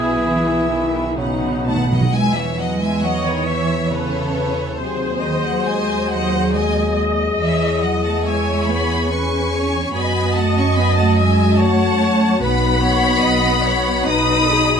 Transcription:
Already playing: B1 B2 E3 B3 E4 G#4 E5
0.23 E3
0.71 D#3
1.17 B2 C#3 F#3 B3 D#4 F#5
1.26 B2
1.34 B2
1.42 B2
1.51 B2
1.59 B2
1.65 B2 A3 F#5 A5
1.76 B2
1.85 B2
1.90 B2 F#3 D#5 F#5
2.01 B2
2.12 E2 E3 G#3 B4 G#5
2.16 E5
2.34 E3 C#5 E5
2.58 F#3 D#5 F#5
2.81 G#3 E5 G#5
3.01 F#3 C#5 D#5 F#5
3.24 D#3 B4 D#5
3.45 E3 C#5 E5
3.90 C#3 A4 B4 C#5
4.36 B4
4.79 D#2 C3 F#3 G#4 C5
5.22 D#3 C5 D#5
5.44 F#3 D#5 F#5
5.64 G#3 D#5 G#5
6.08 F#3 D#5 F#5
6.53 G#3 D#5 G#5
7.40 E2 E3 C#5 E5
7.82 F#3 D#5 F#5
8.03 A3 F#5 A5
8.24 G#3 E5 G#5
8.28 C#5
8.66 G#5 B5
8.70 B3
9.10 C#4 B4 G#5 C#6
9.54 C#5
9.92 F#2 F#3 B3 G#5 B5
9.96 F#4 D#5
10.37 A3 F#5 A5
10.57 C#4 A5 C#6
10.75 B3 G#5 B5
10.96 A3 F#5 A5
11.16 G#3 E5 G#5
11.55 F#5 A5
11.59 A3 C#5
12.42 B1 B3 D#4 B4 F#5 B5
12.82 C#5
13.22 B1 D#5
13.64 C#5
14.05 B1 D#4 B4 B5 D#6
14.50 G#4

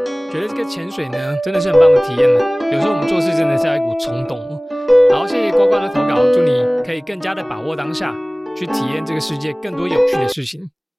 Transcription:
Already playing: A2 G3
0.06 C#4
0.28 G3
0.49 A2 C#4
0.91 G4
1.10 E2 D5
1.54 D4 D5
1.73 E2 B4
1.96 G4
2.17 D4 B4
2.35 E2
2.39 G4
2.60 E4
2.79 G#3 D4
2.99 E2 E4
3.41 D4
3.61 E2
4.06 D4
4.25 E2
4.70 D4
4.88 E2 B4
5.10 G4
5.30 D4 E4
5.52 G#2 B4
5.72 G4
5.94 A2 D4
6.15 B2 B3
6.58 D#3
6.78 B2
7.20 D#4
7.40 B2 F#4
7.84 D#4
8.02 B2 F#4
8.46 A4
8.67 A2 A3 C#4 G4 A4
9.10 A4
9.29 A2
9.72 C#4
9.91 A2 B4
10.13 G4

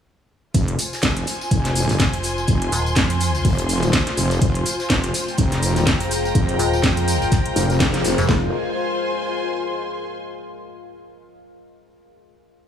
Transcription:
0.54 F1 F4, kick, closed hi-hat, tambourine, shaker
0.68 closed hi-hat
0.79 open hi-hat, tambourine, shaker
0.84 C5 G#5
0.93 snare, tambourine
1.02 F1, kick, snare, closed hi-hat, tambourine, shaker
1.17 snare, closed hi-hat
1.27 open hi-hat, tambourine, shaker
1.39 C6, tambourine
1.51 F1, kick, closed hi-hat, tambourine, shaker
1.65 snare, closed hi-hat
1.75 open hi-hat, tambourine, shaker
1.89 snare, closed hi-hat, tambourine
1.99 F1, kick, snare, closed hi-hat, tambourine, shaker
2.13 closed hi-hat
2.23 open hi-hat, tambourine, shaker
2.38 tambourine
2.48 F1, kick, closed hi-hat, tambourine, shaker
2.62 closed hi-hat
2.72 D#1, open hi-hat, tambourine, shaker
2.86 tambourine
2.96 F2, kick, snare, closed hi-hat, tambourine, shaker
3.10 closed hi-hat
3.20 open hi-hat, tambourine, shaker
3.35 tambourine
3.45 F1, kick, closed hi-hat, open hi-hat, tambourine
3.58 closed hi-hat
3.69 open hi-hat, tambourine, shaker
3.83 closed hi-hat, tambourine
3.93 kick, snare, closed hi-hat, tambourine, shaker
4.07 snare, closed hi-hat
4.17 F1, open hi-hat, tambourine, shaker
4.31 snare, closed hi-hat, tambourine
4.41 F1 G#3 F4 C5 F5, kick, closed hi-hat, tambourine, shaker
4.55 closed hi-hat
4.66 open hi-hat, tambourine, shaker
4.79 snare, tambourine
4.90 F1, kick, snare, closed hi-hat, shaker
5.04 snare, closed hi-hat
5.14 open hi-hat, tambourine, shaker
5.28 G5, tambourine
5.36 F1 A#5, kick, closed hi-hat, tambourine, shaker
5.52 snare, closed hi-hat
5.62 open hi-hat, tambourine, shaker
5.76 snare, closed hi-hat, tambourine
5.87 F1, kick, snare, closed hi-hat, tambourine, shaker
6.00 closed hi-hat
6.11 open hi-hat, tambourine, shaker
6.25 tambourine
6.35 F1 A#4, kick, closed hi-hat, tambourine, shaker
6.49 closed hi-hat
6.59 D#1, open hi-hat, tambourine, shaker
6.73 tambourine
6.83 F2, kick, snare, closed hi-hat, tambourine, shaker
6.97 closed hi-hat
7.08 open hi-hat, tambourine, shaker
7.21 snare, tambourine
7.32 kick, snare, closed hi-hat, tambourine, shaker
7.46 closed hi-hat
7.56 F1, open hi-hat, tambourine, shaker
7.70 closed hi-hat, tambourine
7.80 kick, snare, closed hi-hat, tambourine, shaker
7.94 snare, closed hi-hat
8.04 F1, open hi-hat, tambourine, shaker
8.18 F1, snare, closed hi-hat, tambourine
8.29 F1 F4, kick, snare
8.37 C5
8.44 G#5
8.51 C6

